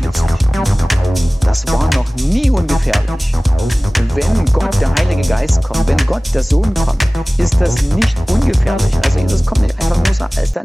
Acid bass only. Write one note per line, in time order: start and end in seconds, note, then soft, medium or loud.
0.03 0.09 E2 medium
0.15 0.26 E2 medium
0.28 0.35 E2 medium
0.40 0.51 E1 loud
0.54 0.64 G3 medium
0.66 0.73 G2 loud
0.79 0.86 E2 medium
0.91 1.18 F#2 loud
1.16 1.28 E2 medium
1.42 1.53 E2 medium
1.67 1.75 E3 medium
1.81 1.91 E2 medium
2.57 2.61 E2 loud
2.69 2.76 E3 medium
2.94 2.99 F#2 loud
3.08 3.14 E3 medium
3.33 3.40 E2 medium
3.45 3.60 E2 medium
3.59 3.69 B2 medium
3.84 3.88 G2 medium
3.96 4.01 F#2 loud
4.09 4.16 E2 medium
4.22 4.33 E2 medium
4.35 4.42 E2 medium
4.47 4.58 E1 loud
4.60 4.70 G3 medium
4.72 4.80 G2 loud
4.86 4.92 E2 medium
4.98 5.25 F#2 loud
5.23 5.34 E2 medium
5.49 5.60 E2 medium
5.74 5.81 E3 medium
5.88 5.97 E2 medium
6.64 6.68 E2 loud
6.76 6.83 E3 medium
7.01 7.06 F#2 loud
7.15 7.21 E3 medium
7.40 7.47 E2 medium
7.52 7.67 E2 medium
7.65 7.75 B2 medium
7.91 7.95 G2 medium
8.03 8.07 F#2 loud
8.16 8.23 E2 medium
8.28 8.39 E2 medium
8.42 8.48 E2 medium
8.54 8.65 E1 loud
8.67 8.77 G3 medium
8.79 8.87 G2 loud
8.93 8.99 E2 medium
9.04 9.31 F#2 loud
9.30 9.41 E2 medium
9.55 9.67 E2 medium
9.81 9.88 E3 medium
9.94 10.04 E2 medium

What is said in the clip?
mit sich. Das war noch nie ungefährlich. Wenn Gott, der Heilige Geist kommt, wenn Gott, der Sohn kommt, ist das nicht ungefährlich. Also Jesus kommt nicht einfach nur so als der